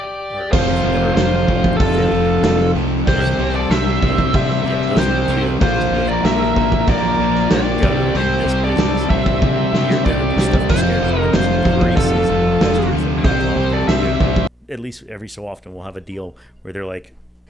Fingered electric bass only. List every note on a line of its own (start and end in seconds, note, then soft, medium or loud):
0.53 0.82 F1 medium
0.85 1.14 F1 medium
1.15 1.45 F1 medium
1.49 1.77 F1 medium
1.80 2.09 F1 medium
2.11 2.40 F1 medium
2.43 2.72 F1 loud
2.75 3.04 C2 medium
3.08 3.36 C2 medium
3.38 3.67 C2 medium
3.70 3.99 C2 medium
4.02 4.31 C2 medium
4.34 4.63 C3 medium
4.64 4.94 C3 medium
4.96 5.26 C2 medium
5.28 5.58 C2 medium
5.61 5.90 A#1 medium
5.91 6.21 A#1 medium
6.23 6.53 A#1 medium
6.57 6.85 A#1 medium
6.87 7.16 A#1 loud
7.18 7.48 A#1 medium
7.51 7.80 A#1 medium
7.82 8.12 C2 loud
8.15 8.44 C2 medium
8.45 8.75 C2 medium
8.78 9.07 C2 medium
9.10 9.39 C2 medium
9.42 9.71 C3 loud
9.73 10.03 C3 medium
10.06 10.35 C2 medium
10.36 10.71 C2 medium
10.69 10.99 F1 medium
11.02 11.31 F1 medium
11.34 11.62 F1 medium
11.65 11.94 F1 medium
11.97 12.26 F1 loud
12.29 12.58 F1 medium
12.61 12.90 F1 medium
12.92 13.21 D2 medium
13.24 13.54 C2 medium
13.56 13.85 C2 medium
13.88 14.17 C2 medium
14.21 14.47 C2 medium